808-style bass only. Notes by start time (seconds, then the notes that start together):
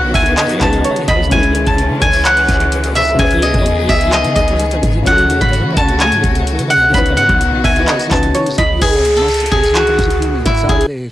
0.02 B1
0.14 C#2
0.61 C#2
1.08 C#2
1.31 C#2
1.67 C#2
1.90 C#3
2.02 C#2
2.49 C#2
3.19 C#2
3.54 E2
3.89 C#2
4.24 C#3
4.36 C#2
4.83 G#2
5.06 C#2
5.30 E2
5.42 G#2
5.65 E3
5.77 C#2
6.12 G#2
6.24 C#2
6.59 C#3
6.76 C#2
6.94 C#2
7.17 G#2
7.29 C#2
7.53 B1
7.64 C#2
8.11 C#2
8.58 C#2
8.81 C#2
9.52 C#2
9.99 C#2
10.46 G#2
10.69 C#2